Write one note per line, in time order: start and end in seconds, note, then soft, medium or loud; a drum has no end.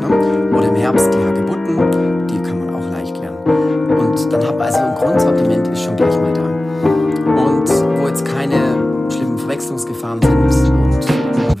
0.00 0.10 G#3 medium
0.09 0.41 G3 medium
0.09 0.41 D4 medium
0.09 0.42 D#4 medium
0.09 0.42 A#4 medium
0.51 0.92 G3 medium
0.51 0.94 D4 medium
0.51 0.94 D#4 medium
0.51 0.94 A#4 medium
0.94 1.66 G3 medium
0.94 1.66 C#4 medium
0.94 1.67 E4 medium
0.94 1.67 A#4 loud
1.78 3.15 F3 medium
1.78 3.16 C4 medium
1.78 3.16 D#4 medium
1.78 3.17 A#4 medium
3.46 3.78 D#3 medium
3.46 3.79 C4 medium
3.46 3.79 D4 medium
3.46 3.80 A#4 medium
3.89 5.05 D#3 medium
3.89 5.05 C4 medium
3.89 5.06 D4 medium
3.89 4.31 A#4 medium
4.33 4.58 A#4 soft
4.33 4.58 D5 medium
4.60 4.73 D5 soft
4.60 4.73 F5 medium
4.74 5.00 D#5 medium
4.74 5.00 G5 medium
5.02 5.42 C5 soft
5.02 5.41 D#5 medium
5.14 5.87 F3 medium
5.14 5.88 C4 medium
5.14 5.88 D4 medium
5.14 5.89 A4 medium
5.99 6.72 E3 medium
5.99 6.73 B3 medium
5.99 6.73 D#4 medium
5.99 6.74 G#4 loud
6.82 7.16 D#3 medium
6.82 7.16 A#3 medium
6.82 7.17 D4 medium
6.82 7.17 G4 medium
7.26 7.68 D#3 medium
7.26 7.67 A#3 medium
7.26 7.69 D4 medium
7.26 7.70 A4 medium
7.68 8.41 E3 medium
7.68 8.42 A#3 medium
7.68 8.42 C#4 medium
7.68 8.42 G4 loud
8.52 9.90 D#3 medium
8.52 9.91 A#3 medium
8.52 9.91 C4 medium
8.52 9.92 F4 medium
10.22 10.94 C2 loud
10.22 11.54 C3 medium
10.22 10.31 D3 medium
10.22 11.54 A#3 medium
10.22 11.54 C4 medium
10.22 11.39 C4 medium
10.22 11.54 D4 medium
10.22 11.40 D4 medium
10.22 11.40 A#4 medium
10.22 closed hi-hat medium
10.22 shaker medium
10.29 11.42 D#3 medium
10.49 shaker medium
10.65 shaker soft
10.91 shaker soft
11.07 finger snap medium
11.07 snare loud
11.07 closed hi-hat medium
11.07 shaker medium
11.33 snare soft
11.33 shaker soft
11.49 11.54 D2 medium
11.49 shaker soft